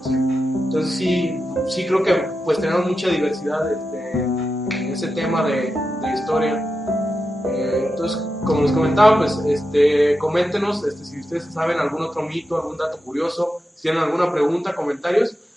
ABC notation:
X:1
M:4/4
L:1/16
Q:1/4=54
K:C
V:1 name="Grand piano"
z16 | z6 a g f2 e2 d c3 | z16 |]
V:2 name="Grand piano"
C,2 G,2 E2 c2 E2 G,2 G2 E2 | B,,2 G,2 A,2 D2 A,2 G,2 B2 A,2 | [C,,G,,D,CEG]16 |]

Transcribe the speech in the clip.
Sí. Entonces sí, sí creo que pues tenemos mucha diversidad este, en, ese tema de, de historia. Eh, entonces, como les comentaba, pues este, coméntenos este, si ustedes saben algún otro mito, algún dato curioso, si tienen alguna pregunta, comentarios